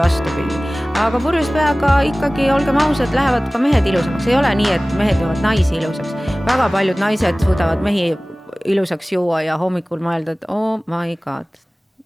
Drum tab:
HH |xxxxxxxxxx-xxxxx|xxxxxxxxxxxxxxxx|----------------|
CP |-x--x-------x---|-x--x-------x---|----------------|
FT |----------------|----------------|o---------------|
BD |o-------o-------|o-----o-o-------|o---------------|